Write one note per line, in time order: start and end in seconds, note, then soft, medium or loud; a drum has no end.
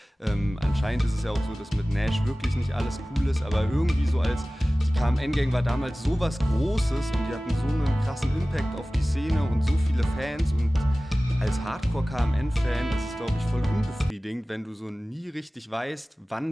0.27 0.45 A1 loud
0.27 kick loud
0.27 closed hi-hat medium
0.27 high bongo medium
0.62 0.83 C#2 medium
0.62 0.78 A3 medium
0.62 0.78 C#4 medium
0.62 0.78 E4 medium
0.62 0.78 A4 medium
0.62 kick medium
0.62 open hi-hat soft
0.82 1.33 A1 medium
1.00 kick loud
1.00 cross-stick loud
1.00 closed hi-hat loud
1.18 closed hi-hat soft
1.18 high bongo medium
1.34 1.50 A3 medium
1.34 1.50 C#4 medium
1.34 1.50 E4 medium
1.34 1.51 A4 medium
1.34 kick loud
1.34 closed hi-hat medium
1.34 high bongo soft
1.54 muted clean electric guitar stroke soft
1.54 closed hi-hat medium
1.71 2.07 A1 medium
1.71 kick loud
1.71 closed hi-hat medium
1.71 high bongo medium
1.91 closed hi-hat soft
2.07 2.26 G#1 medium
2.07 2.22 A3 loud
2.07 2.22 C#4 medium
2.07 2.23 E4 loud
2.07 2.23 A4 loud
2.07 kick medium
2.07 closed hi-hat medium
2.27 closed hi-hat medium
2.44 2.79 F#1 loud
2.44 kick loud
2.44 cross-stick loud
2.44 closed hi-hat medium
2.62 closed hi-hat medium
2.62 high bongo soft
2.79 2.94 A3 medium
2.79 2.95 C#4 medium
2.79 2.95 E4 medium
2.79 2.95 A4 loud
2.79 kick medium
2.79 closed hi-hat medium
2.79 low bongo medium
2.99 muted clean electric guitar stroke soft
2.99 high bongo medium
3.16 3.34 D2 loud
3.16 kick loud
3.16 closed hi-hat medium
3.16 high bongo medium
3.36 cross-stick medium
3.51 3.70 F#2 medium
3.51 3.67 A3 medium
3.51 3.67 D4 medium
3.51 3.67 F#4 medium
3.51 3.68 A4 medium
3.51 kick medium
3.51 closed hi-hat medium
3.72 4.23 D2 medium
3.89 kick loud
3.89 cross-stick loud
3.89 closed hi-hat loud
4.08 closed hi-hat soft
4.08 high bongo medium
4.24 4.39 A3 medium
4.24 4.39 D4 medium
4.24 4.40 F#4 medium
4.24 4.40 A4 medium
4.24 kick loud
4.24 closed hi-hat medium
4.24 high bongo medium
4.44 muted clean electric guitar stroke medium
4.44 closed hi-hat medium
4.60 4.96 D2 medium
4.60 kick loud
4.60 closed hi-hat medium
4.60 high bongo medium
4.80 cross-stick medium
4.80 closed hi-hat medium
4.96 5.15 C#2 medium
4.96 5.11 A3 medium
4.96 5.12 D4 medium
4.96 5.12 F#4 medium
4.96 5.12 A4 medium
4.96 kick medium
4.96 closed hi-hat soft
5.16 closed hi-hat medium
5.33 5.68 B1 medium
5.33 kick loud
5.33 cross-stick loud
5.33 closed hi-hat medium
5.51 closed hi-hat soft
5.51 high bongo soft
5.68 5.83 A3 medium
5.68 5.84 D4 medium
5.68 5.84 F#4 medium
5.68 5.84 A4 loud
5.68 kick medium
5.68 closed hi-hat medium
5.68 low bongo medium
5.87 muted clean electric guitar stroke soft
5.87 high bongo medium
6.05 6.23 A1 loud
6.05 kick loud
6.05 closed hi-hat medium
6.05 high bongo medium
6.40 6.61 C#2 medium
6.40 6.56 A3 medium
6.40 6.56 C#4 medium
6.40 6.56 E4 medium
6.40 6.57 A4 medium
6.40 kick medium
6.40 open hi-hat medium
6.61 7.12 A1 medium
6.78 7.54 E4 loud
6.78 kick loud
6.78 cross-stick loud
6.78 closed hi-hat loud
6.96 closed hi-hat soft
6.96 high bongo medium
7.13 7.28 A3 medium
7.13 7.29 C#4 medium
7.13 7.29 E4 medium
7.13 7.29 A4 medium
7.13 kick loud
7.13 closed hi-hat medium
7.13 low bongo medium
7.33 closed hi-hat soft
7.49 7.85 A1 medium
7.49 8.26 B3 loud
7.49 kick loud
7.49 closed hi-hat medium
7.49 high bongo medium
7.68 muted clean electric guitar stroke soft
7.68 closed hi-hat medium
7.85 8.04 G#1 medium
7.85 8.01 A3 medium
7.85 8.01 C#4 medium
7.85 8.01 E4 loud
7.85 8.01 A4 medium
7.85 kick medium
7.85 closed hi-hat medium
8.05 closed hi-hat medium
8.22 8.57 F#1 medium
8.22 8.78 A3 medium
8.22 kick loud
8.22 cross-stick loud
8.22 closed hi-hat medium
8.40 muted clean electric guitar stroke medium
8.40 closed hi-hat soft
8.40 high bongo soft
8.58 8.73 A3 medium
8.58 8.73 C#4 medium
8.58 8.73 E4 medium
8.58 8.74 A4 medium
8.58 kick medium
8.58 closed hi-hat medium
8.58 low bongo medium
8.78 10.19 A3 medium
8.78 high bongo medium
8.94 9.13 D2 loud
8.94 kick loud
8.94 closed hi-hat medium
8.94 high bongo medium
9.30 9.48 F#2 medium
9.30 9.45 A3 medium
9.30 9.45 D4 medium
9.30 9.46 F#4 medium
9.30 9.46 A4 medium
9.30 kick medium
9.30 closed hi-hat medium
9.50 10.00 D2 medium
9.67 kick loud
9.67 cross-stick loud
9.67 closed hi-hat loud
9.86 closed hi-hat soft
9.86 high bongo medium
10.03 10.18 A3 medium
10.03 10.18 D4 medium
10.03 10.18 F#4 loud
10.03 10.18 A4 medium
10.03 kick medium
10.03 closed hi-hat medium
10.03 low bongo medium
10.22 closed hi-hat medium
10.39 10.74 D2 medium
10.39 kick loud
10.39 closed hi-hat medium
10.39 high bongo medium
10.59 closed hi-hat soft
10.75 10.94 C#2 medium
10.75 10.90 A3 medium
10.75 10.90 D4 medium
10.75 10.90 F#4 medium
10.75 10.91 A4 medium
10.75 kick medium
10.75 closed hi-hat medium
10.94 closed hi-hat medium
11.12 11.46 B1 medium
11.12 kick loud
11.12 cross-stick loud
11.12 closed hi-hat medium
11.30 muted clean electric guitar stroke soft
11.30 closed hi-hat medium
11.30 high bongo medium
11.47 11.62 A3 medium
11.47 11.62 D4 medium
11.47 11.63 F#4 loud
11.47 11.63 A4 medium
11.47 kick loud
11.47 closed hi-hat medium
11.47 low bongo medium
11.67 high bongo medium
11.83 12.02 A1 loud
11.83 kick loud
11.83 closed hi-hat medium
11.83 high bongo medium
12.18 12.39 C#2 medium
12.18 12.34 A3 medium
12.18 12.34 C#4 medium
12.18 12.35 E4 medium
12.18 12.35 A4 medium
12.18 kick medium
12.18 closed hi-hat medium
12.39 12.90 A1 medium
12.56 13.31 E4 loud
12.56 kick loud
12.56 cross-stick loud
12.56 closed hi-hat loud
12.75 closed hi-hat soft
12.75 high bongo medium
12.90 13.06 A3 medium
12.90 13.06 C#4 medium
12.90 13.07 E4 medium
12.90 13.07 A4 medium
12.90 kick medium
12.90 closed hi-hat medium
12.90 low bongo medium
13.11 closed hi-hat medium
13.28 13.63 A1 medium
13.28 14.10 B3 loud
13.28 kick loud
13.28 closed hi-hat loud
13.28 high bongo medium
13.46 muted clean electric guitar stroke soft
13.46 closed hi-hat medium
13.62 13.82 G#1 medium
13.62 13.78 A3 medium
13.62 13.79 C#4 medium
13.62 13.79 E4 loud
13.62 13.79 A4 medium
13.62 kick medium
13.62 closed hi-hat soft
13.83 closed hi-hat medium
14.00 14.10 F#1 medium
14.00 kick loud
14.00 cross-stick loud
14.00 closed hi-hat medium